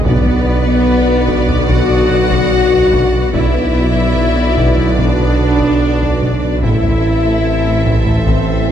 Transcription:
0.03 B1 B2 D3 F#3 B3 D4 F#4 B4 D5, taiko
0.26 B3, taiko low
0.46 B3
0.67 B2
0.88 B2
1.08 B3
1.28 B2, taiko
1.49 B2, taiko low
1.69 B2 F#4 F#5, taiko
1.89 B2
2.10 B2
2.30 B2, taiko
2.52 B2
2.72 B2, taiko low
2.92 B2, taiko
3.13 B2
3.32 B1 B2 D3 F#3 B3 D4 E4 F#4 B4 D5 E5, taiko
3.54 B3, taiko low
3.74 B3
3.95 B2
4.16 B2
4.36 B3
4.57 B2, taiko
4.77 B2, taiko low
4.98 B2 D4 D5, taiko
5.19 B2
5.40 B2
5.60 B2, taiko
5.81 B2
6.01 B2, taiko low
6.22 B2, taiko
6.44 B2
6.62 A1 A2 E3 C4 E4 A4 C5 E5, taiko
6.83 A3, taiko low
7.04 A3
7.25 A2
7.45 A2
7.66 A3
7.86 A2, taiko
8.06 A2, taiko low
8.26 A2 C4 C5, taiko
8.48 A2
8.68 A2

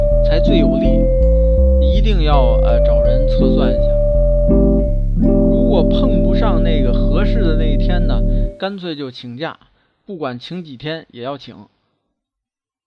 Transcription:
Already playing: D5
0.10 E1
0.46 F3 A3 C4 D4 E4 E5
0.70 F1
0.84 F1 C5
1.20 A1 C5
1.57 C2
1.94 F#1
2.31 G1 C5
2.69 D5
3.04 E1 C5
3.38 F3 A3 C4 E4 G4
3.64 D5
3.77 D1
4.14 F1
4.48 G1 F3 A3 C4 E4 G4
4.87 C#1
5.17 F3 A3
5.22 D1 C4 E4 D5
5.28 G4

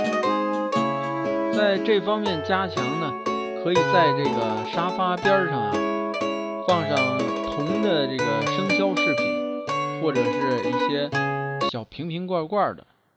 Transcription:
Already playing: G#3 C4 D#4 F#4
0.04 D#5, riq
0.13 D#5
0.23 G#3 C4 D#4 G#4 C5
0.53 riq
0.72 C#3 E4 C#5, riq
1.03 riq
1.24 G#3 C#4 E4
1.53 riq
1.75 G#3 C#4 E4
2.26 F#2 A4
2.76 A3 C#4 F#4 C#5
3.26 A3 C#4 F#4 C#5
3.75 C#3 B4
4.24 A3 C#4 F#4 A4
4.33 A4
4.41 A4
4.50 A4
4.57 A4
4.65 A4
4.73 A3 C#4 F#4 A4
4.78 A4
4.89 A4
5.17 A4
5.22 C#3 G#4
5.71 G#3 C#4 E4 C#5
6.14 D5
6.20 G#3 C#4 E4 C#5
6.69 G#2 E5
6.97 D5
7.18 G#3 C#4 E4 C#5
7.28 C#5
7.36 C#5
7.44 C#5
7.52 C#5
7.60 C#5
7.66 G#3 C#4 E4 C#5
7.75 C#5
7.83 C#5
8.19 D3 B4
8.41 D5
8.46 C#5
8.68 B3 C#4 D4 D5
8.97 D5
9.18 B3 D4 D5
9.67 D3 C#5
10.15 B3 C#4 D4 B4
10.25 B4
10.33 B4
10.41 B4
10.51 B4
10.58 B4
10.63 B3 C#4 D4 B4
10.73 B4
10.80 B4
11.12 C#3 G#4
11.61 G#3 C#4 F4 C#5

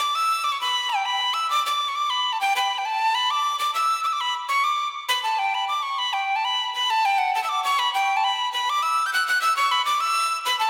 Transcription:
Already playing: D6
0.15 E6
0.44 D6
0.52 C#6
0.61 B5
0.89 G5
1.05 B5
1.34 E6
1.50 D6
1.66 D6
1.88 C#6
1.95 D6
2.10 B5
2.32 A5
2.41 G5
2.56 B5
2.78 G5
2.85 A5
3.15 B5
3.30 D6
3.59 D6
3.74 E6
4.04 D6 E6
4.13 D6
4.20 B5
4.49 C#6
4.64 D6
5.08 B5
5.23 A5
5.39 G5
5.54 B5
5.68 D6
5.82 C#6
5.98 B5
6.13 G5
6.36 A5
6.45 B5
6.74 B5
6.90 A5
7.05 G5
7.18 F#5
7.35 A5
7.43 E6
7.49 D6
7.64 C#6
7.79 B5
7.94 G5
8.16 A5
8.24 B5
8.53 B5
8.69 D6
8.82 E6
9.06 G6
9.13 F#6
9.27 F#6
9.41 E6
9.56 C#6
9.71 B5
9.85 D6
10.00 E6
10.45 B5
10.59 A5

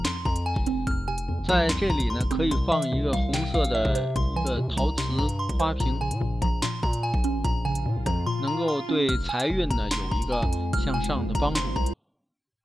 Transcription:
Already playing: C3 F3
0.05 F2 C6, snare, clap, closed hi-hat
0.25 F2 A#5, kick
0.36 closed hi-hat
0.46 G#5
0.56 F1, kick
0.66 C4, closed hi-hat
0.77 E1
0.87 F1 F2 F6, kick, closed hi-hat
1.08 C3 G#5
1.18 closed hi-hat
1.28 F2
1.38 F1
1.48 C2 F3 A#5, kick, cross-stick, closed hi-hat
1.69 F2 C6, snare, clap, closed hi-hat
1.79 E1
1.90 G#1 A#5, kick
2.00 kick, closed hi-hat
2.10 F2 C6
2.21 F1, kick, closed hi-hat
2.31 C4, cross-stick, closed hi-hat
2.51 C2 C3 C6, kick, closed hi-hat
2.72 E3 E5
2.82 closed hi-hat
2.92 C2 C3
3.13 C2 G3 F5, kick, closed hi-hat
3.33 C3 G5, snare, clap, closed hi-hat
3.54 A#1 F5, kick
3.65 closed hi-hat
3.75 E5
3.85 C3, kick
3.95 C5, closed hi-hat
4.16 C2 C3 C6, kick, closed hi-hat
4.36 E3 G#5
4.47 closed hi-hat
4.57 C3
4.67 C2
4.77 C2 G3 A#5, kick, closed hi-hat
4.98 C3 C6, snare, clap, closed hi-hat
5.08 E2
5.19 G2 A#5, kick
5.29 closed hi-hat
5.39 C6
5.49 C2, kick, closed hi-hat
5.59 C5, closed hi-hat
5.80 A#1 A#2 A#5, kick, closed hi-hat
6.01 C#3 G#5
6.11 A#2, closed hi-hat
6.21 A#1 A#2
6.42 A#1 F3 A#5, kick, closed hi-hat
6.62 A#2 C6, snare, clap, closed hi-hat
6.83 A#2 A#5, kick
6.93 closed hi-hat
7.03 G#5
7.14 A#1, kick
7.24 C#4, closed hi-hat
7.34 G#1
7.44 A#1 A#2 A#5, kick, closed hi-hat, swell
7.65 C#3 G#5
7.75 closed hi-hat
7.86 A#2
7.96 A#1
8.06 F2 F3 A#5, kick, cross-stick, closed hi-hat
8.26 A#2 C6
8.47 A#5
8.68 C6
8.89 C#4
9.09 F1 G#3 C4 F4 C5 F6, kick, closed hi-hat
9.29 G#5
9.40 closed hi-hat
9.50 F1
9.70 F1 A#5, kick, closed hi-hat
9.91 C6, snare, clap, closed hi-hat
10.11 E1 A#5, kick
10.22 closed hi-hat
10.32 G#5
10.43 F2, kick
10.53 closed hi-hat
10.73 F1 F6, kick, closed hi-hat
10.94 G#5
11.04 closed hi-hat
11.14 F2
11.25 F1
11.35 F1 A#5, kick, closed hi-hat
11.55 C6, snare, clap, closed hi-hat
11.66 G#1
11.76 C2 A#5, kick
11.86 closed hi-hat

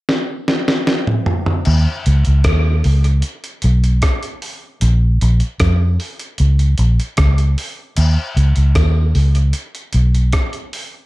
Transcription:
0.09 snare
0.48 snare
0.68 snare
0.87 snare
1.07 mid tom
1.26 floor tom
1.46 floor tom
1.65 D#2, crash
2.06 C#2, closed hi-hat
2.25 C#2, closed hi-hat
2.44 D#2, kick, cross-stick, closed hi-hat
2.84 C#2, open hi-hat
3.04 closed hi-hat
3.22 closed hi-hat
3.44 closed hi-hat
3.62 B1, closed hi-hat
3.84 closed hi-hat
4.02 kick, cross-stick, closed hi-hat
4.23 closed hi-hat
4.42 open hi-hat
4.81 A#1, closed hi-hat
5.21 A#1, closed hi-hat
5.40 closed hi-hat
5.60 F2, kick, cross-stick, closed hi-hat
6.00 open hi-hat
6.19 closed hi-hat
6.38 C#2, closed hi-hat
6.59 closed hi-hat
6.78 A#1, closed hi-hat
7.00 closed hi-hat
7.17 C#2, kick, cross-stick, closed hi-hat
7.38 closed hi-hat
7.58 open hi-hat
7.97 D#2, closed hi-hat, crash
8.37 C#2, closed hi-hat
8.56 C#2, closed hi-hat
8.75 D#2, kick, cross-stick, closed hi-hat
9.15 C#2, open hi-hat
9.35 closed hi-hat
9.53 closed hi-hat
9.75 closed hi-hat
9.93 B1, closed hi-hat
10.15 closed hi-hat
10.33 kick, cross-stick, closed hi-hat
10.53 closed hi-hat
10.73 open hi-hat

